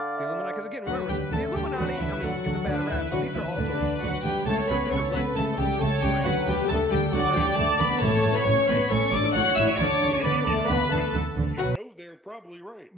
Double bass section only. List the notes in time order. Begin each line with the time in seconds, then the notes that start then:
0.87 D2
1.09 D2
1.32 D2
1.55 D2
1.78 D2
2.01 D2
2.24 D2
2.46 D2
2.68 D2
2.91 D2
3.13 D2
3.35 D2
3.57 D2
3.80 D2
4.02 D2
4.25 D2
4.47 C#2
4.69 C#2
4.92 C#2
5.15 C#2
5.37 C#2
5.59 C#2
5.82 C#2
6.04 C#2
6.26 D2
6.47 D2
6.70 D2
6.92 D2
7.14 D2
7.36 D2
7.58 D2
7.80 D2
8.02 A1
8.24 A1
8.46 A1
8.69 A1
8.91 A1
9.13 A1
9.35 A1
9.57 A1
9.80 D2
10.02 D2
10.24 D2
10.47 D2
10.69 D2
10.92 D2
11.15 D2
11.37 D2
11.59 B1